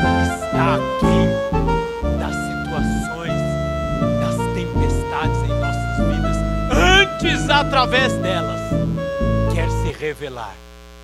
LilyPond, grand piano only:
\new Staff \with { instrumentName = "Grand piano" } { \clef bass \time 4/4 \key a \phrygian \tempo 4 = 121 << { <f, f a c' a'>8 r8 <c, c f a c' a'>8 r8 <a,, a, e a cis' g'>8 r8 <e,, e, e a cis' g'>8 r8 | \key d \minor <d, d f a f'>4. <a,, a, d f a f'>8 r8 <d, d f a f'>4. | <bes,, bes, d f bes f'>4. <f,, f, d f bes f'>8 r8 <bes,, bes, d f bes f'>4. | <gis,, gis, d gis b e'>4. <gis,, gis, d gis b e'>8 r8 <gis,, gis, d gis b e'>4. |
<a,, a, cis e a e'>4. <e,, e, cis e a e'>8 r8 <a,, a, cis e cis' e'>4. | } \\ { r1 | r2. r8 r32 g,,32 gis,,32 a,,32 | r1 | r1 |
r1 | } >> }